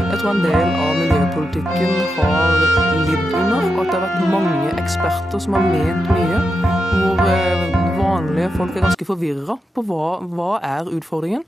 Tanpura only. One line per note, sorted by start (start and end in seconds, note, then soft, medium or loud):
0.00 2.33 F2 medium
0.00 0.53 C3 medium
0.00 0.35 F3 medium
0.35 1.12 F3 medium
0.53 2.94 C3 medium
1.12 1.73 F3 medium
1.73 3.52 F3 medium
2.34 4.73 F2 medium
2.94 5.32 C3 medium
3.52 4.12 F3 medium
4.12 5.91 F3 medium
4.73 7.09 F2 medium
5.32 7.68 C3 medium
5.91 6.50 F3 medium
6.50 8.27 F3 medium
7.10 8.95 F2 medium
7.68 8.95 C3 medium
8.27 8.85 F3 medium
8.85 8.95 F3 medium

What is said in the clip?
Jeg tror en del av miljøpolitikken har lidd under at det har vært mange eksperter som har ment mye hvor eh, vanlige folk er ganske forvirra på hva, hva er utfordringen.